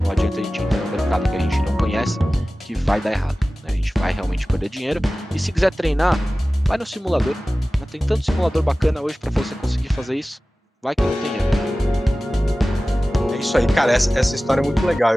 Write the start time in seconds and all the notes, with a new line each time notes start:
Already playing: C#3 F3 B3 D#4 A#4
0.05 closed hi-hat
0.16 D#2 D#3 F#3 A#3 C#4 D#4 F4 C#5, kick, closed hi-hat
0.32 closed hi-hat
0.44 closed hi-hat
0.58 A#1, closed hi-hat
0.71 kick, snare, clap
0.86 closed hi-hat
0.98 C#2 D#5, closed hi-hat
1.13 closed hi-hat
1.25 F#5, kick, closed hi-hat
1.40 D#2, closed hi-hat
1.52 C#2 A#5, closed hi-hat
1.66 C#2, closed hi-hat
1.79 D#2 C#6, kick, high tom
1.93 C#2
2.06 mid tom
2.21 D#2, floor tom
2.33 F#1, kick, closed hi-hat
2.48 closed hi-hat
2.60 closed hi-hat
2.75 F1, closed hi-hat
2.88 kick, snare, clap
3.02 closed hi-hat
3.14 F#1, closed hi-hat
3.29 closed hi-hat
3.42 kick, closed hi-hat
3.56 closed hi-hat
3.68 G#1, closed hi-hat
3.83 closed hi-hat
3.96 F#1, kick, snare, clap
4.10 closed hi-hat
4.23 G1, closed hi-hat
4.38 closed hi-hat
4.50 F#1, kick, closed hi-hat
4.64 closed hi-hat
4.76 closed hi-hat
4.91 F1, closed hi-hat
5.04 kick, snare, clap
5.18 closed hi-hat
5.31 F#1, closed hi-hat
5.46 closed hi-hat
5.58 kick, closed hi-hat
5.72 closed hi-hat
5.85 G#1, closed hi-hat
5.99 closed hi-hat
6.12 F#1, kick, snare, clap
6.26 closed hi-hat
6.39 C#2, closed hi-hat
6.54 closed hi-hat
6.66 kick, closed hi-hat
6.80 closed hi-hat
6.93 closed hi-hat
7.07 D#2, closed hi-hat
7.20 kick, snare, clap
7.34 closed hi-hat
7.47 B1, closed hi-hat
7.62 closed hi-hat
7.74 kick, closed hi-hat
7.88 closed hi-hat
8.01 C#2, closed hi-hat
8.15 closed hi-hat
8.28 D#2, kick, snare, clap
8.42 closed hi-hat
8.55 D2, closed hi-hat
8.70 closed hi-hat
8.82 C#2, kick, closed hi-hat
8.96 closed hi-hat
9.09 closed hi-hat
9.23 A#1, closed hi-hat
9.36 kick, snare, clap
9.51 closed hi-hat
9.63 B1, closed hi-hat
9.78 closed hi-hat
9.90 kick, crash
10.98 F#1 C#3 F#3 G#3 A#3 F4 F#4 G#4 A#4 C#5 F5, kick, crash
11.13 closed hi-hat
11.25 closed hi-hat
11.40 F1, closed hi-hat
11.53 kick, snare, clap
11.67 closed hi-hat
11.79 F#1, closed hi-hat
11.94 closed hi-hat
12.07 kick, closed hi-hat
12.21 closed hi-hat
12.33 G#1, closed hi-hat
12.48 closed hi-hat
12.61 F#1, kick, snare, clap
12.75 closed hi-hat
12.87 G1, closed hi-hat
13.03 closed hi-hat
13.14 F#1 G#3 F4 F#4 G#4 C#5, kick, closed hi-hat
13.20 A#3
13.29 closed hi-hat
13.41 closed hi-hat
13.56 F1, closed hi-hat
13.69 kick, snare, clap
13.83 closed hi-hat
13.95 F#1, closed hi-hat
14.11 closed hi-hat
14.23 kick, closed hi-hat
14.37 closed hi-hat
14.49 G#1, closed hi-hat
14.64 closed hi-hat
14.77 F#1 A#5, kick, snare, clap
14.91 closed hi-hat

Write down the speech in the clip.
Não adianta a gente entrar no mercado que a gente não conhece, que vai dar errado. Né? A gente vai realmente perder dinheiro. E se quiser treinar, vai no simulador, né? Tem tanto simulador bacana hoje para você conseguir fazer isso. Vai que não tem erro. É isso aí, cara. Essa, essa história é muito legal.